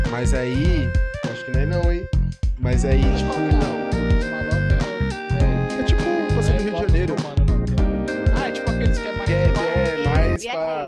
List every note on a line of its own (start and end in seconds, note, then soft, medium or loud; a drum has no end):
0.06 0.56 A#4 medium
0.06 muted slap bass stroke soft
0.06 snare loud
0.06 clap medium
0.06 closed hi-hat medium
0.25 0.33 C2 medium
0.25 kick medium
0.35 closed hi-hat medium
0.54 0.63 E1 medium
0.54 1.16 C5 loud
0.54 closed hi-hat soft
0.65 0.87 F1 loud
0.65 kick loud
0.65 closed hi-hat medium
0.95 kick medium
0.95 closed hi-hat medium
1.14 1.26 D5 medium
1.14 muted slap bass stroke soft
1.14 closed hi-hat medium
1.24 2.14 C5 medium
1.24 snare loud
1.24 clap medium
1.24 closed hi-hat medium
1.54 1.77 G1 medium
1.54 kick medium
1.54 closed hi-hat medium
1.73 closed hi-hat medium
1.83 kick medium
1.83 closed hi-hat medium
2.03 muted slap bass stroke soft
2.13 2.28 F1 medium
2.13 kick medium
2.13 closed hi-hat medium
2.32 closed hi-hat soft
2.43 kick medium
2.43 closed hi-hat medium
2.62 2.70 G1 medium
2.73 2.87 A#1 medium
2.73 3.94 G4 medium
2.73 kick medium
2.73 closed hi-hat medium
2.92 3.00 B1 loud
2.92 kick medium
2.92 closed hi-hat soft
3.02 3.25 C2 loud
3.02 3.47 A#3 medium
3.02 3.20 A#3 medium
3.02 3.20 C4 medium
3.02 3.47 D4 medium
3.02 3.20 D#4 medium
3.02 3.47 D#4 medium
3.02 3.20 G4 loud
3.02 3.47 G4 medium
3.02 kick loud
3.02 closed hi-hat medium
3.02 crash loud
3.32 3.49 A#3 medium
3.32 3.49 C4 medium
3.32 3.49 D#4 medium
3.32 3.50 G4 medium
3.32 closed hi-hat medium
3.32 tambourine medium
3.51 muted slap bass stroke soft
3.51 kick loud
3.51 closed hi-hat medium
3.61 4.46 A#3 medium
3.61 4.46 D4 medium
3.61 4.47 D#4 medium
3.61 4.47 G4 loud
3.61 snare loud
3.61 clap medium
3.61 closed hi-hat medium
3.61 tambourine loud
3.81 3.90 A#3 medium
3.81 3.91 C4 medium
3.81 3.91 D#4 medium
3.81 3.91 G4 medium
3.92 4.14 A#1 loud
3.92 4.24 A#4 loud
3.92 closed hi-hat medium
3.92 tambourine medium
4.11 kick loud
4.11 closed hi-hat medium
4.21 4.51 C5 loud
4.21 closed hi-hat medium
4.21 tambourine medium
4.41 muted slap bass stroke medium
4.51 4.74 G1 medium
4.51 4.83 C5 loud
4.51 closed hi-hat medium
4.51 tambourine medium
4.70 4.80 A#3 medium
4.70 4.80 C4 medium
4.70 4.80 D#4 medium
4.70 4.80 G4 medium
4.70 kick medium
4.70 closed hi-hat medium
4.81 5.13 A#4 loud
4.81 muted slap bass stroke soft
4.81 snare loud
4.81 clap loud
4.81 closed hi-hat medium
4.81 tambourine medium
5.00 5.08 C2 loud
5.10 5.42 G4 medium
5.10 closed hi-hat medium
5.10 tambourine medium
5.30 5.38 E1 medium
5.30 closed hi-hat soft
5.40 5.63 F1 loud
5.40 5.84 G#3 medium
5.40 5.57 G#3 medium
5.40 5.85 C4 medium
5.40 5.57 C4 medium
5.40 5.57 D#4 medium
5.40 5.85 D#4 medium
5.40 5.58 F4 loud
5.40 7.48 G#4 loud
5.40 5.85 G5 medium
5.40 kick loud
5.40 closed hi-hat medium
5.70 5.87 G#3 medium
5.70 5.87 C4 medium
5.70 5.87 D#4 medium
5.70 5.87 F4 medium
5.70 closed hi-hat medium
5.70 tambourine medium
5.89 muted slap bass stroke soft
5.89 kick loud
5.89 closed hi-hat medium
5.99 6.08 G3 medium
5.99 6.84 C4 medium
5.99 6.84 D#4 medium
5.99 6.84 G5 medium
5.99 snare loud
5.99 clap medium
5.99 closed hi-hat medium
5.99 tambourine loud
6.06 6.87 G#3 medium
6.18 6.28 G#3 medium
6.18 6.28 C4 medium
6.18 6.28 D#4 medium
6.18 6.29 F4 medium
6.29 6.52 G1 medium
6.29 closed hi-hat medium
6.29 tambourine medium
6.48 kick medium
6.48 closed hi-hat medium
6.59 closed hi-hat medium
6.59 tambourine medium
6.78 muted slap bass stroke soft
6.89 7.03 F1 medium
6.89 kick loud
6.89 closed hi-hat medium
6.89 tambourine medium
7.07 7.17 G#3 medium
7.07 7.17 C4 medium
7.07 7.17 D#4 medium
7.07 7.17 F4 medium
7.07 closed hi-hat soft
7.18 snare loud
7.18 clap medium
7.18 closed hi-hat medium
7.18 tambourine medium
7.37 7.46 G1 loud
7.37 kick medium
7.48 7.63 A#1 medium
7.48 7.65 G#3 medium
7.48 7.65 C4 medium
7.48 7.65 D#4 medium
7.48 7.65 F4 medium
7.48 kick loud
7.48 closed hi-hat medium
7.48 tambourine medium
7.67 7.75 B1 loud
7.67 closed hi-hat medium
7.78 8.00 C2 loud
7.78 8.22 A#3 loud
7.78 7.95 A#3 medium
7.78 7.95 C4 medium
7.78 8.22 D4 medium
7.78 7.95 D#4 medium
7.78 8.23 D#4 medium
7.78 7.95 G4 loud
7.78 8.23 G4 loud
7.78 kick loud
7.78 closed hi-hat medium
8.07 8.25 A#3 medium
8.07 8.25 C4 medium
8.07 8.25 D#4 medium
8.07 8.25 G4 medium
8.07 8.99 C5 loud
8.07 closed hi-hat medium
8.07 tambourine medium
8.26 muted slap bass stroke medium
8.26 kick loud
8.26 closed hi-hat medium
8.37 9.21 A#3 medium
8.37 9.22 D4 medium
8.37 9.22 D#4 medium
8.37 9.22 G4 medium
8.37 snare loud
8.37 clap medium
8.37 closed hi-hat medium
8.37 tambourine loud
8.56 8.66 A#3 medium
8.56 8.66 C4 medium
8.56 8.66 D#4 medium
8.56 8.66 G4 medium
8.67 8.89 A#1 medium
8.67 closed hi-hat medium
8.67 tambourine medium
8.86 kick medium
8.86 closed hi-hat medium
8.96 9.26 A#4 loud
8.96 closed hi-hat medium
8.96 tambourine medium
9.16 muted slap bass stroke soft
9.26 9.49 G1 loud
9.26 10.18 A#4 loud
9.26 closed hi-hat medium
9.26 tambourine medium
9.45 9.55 A#3 medium
9.45 9.55 C4 medium
9.45 9.55 D#4 medium
9.45 9.55 G4 medium
9.45 kick medium
9.45 closed hi-hat soft
9.56 muted slap bass stroke soft
9.56 snare loud
9.56 clap loud
9.56 closed hi-hat medium
9.56 tambourine loud
9.75 9.83 C2 medium
9.85 closed hi-hat medium
9.85 tambourine medium
10.04 10.13 E1 medium
10.04 closed hi-hat soft
10.15 10.36 F1 loud
10.15 10.36 G#3 medium
10.15 10.33 G#3 loud
10.15 10.33 C4 medium
10.15 10.36 C4 medium
10.15 10.33 D#4 medium
10.15 10.36 D#4 medium
10.15 10.33 F4 loud
10.15 10.36 G4 medium
10.15 10.36 D#5 loud
10.15 kick loud
10.15 closed hi-hat medium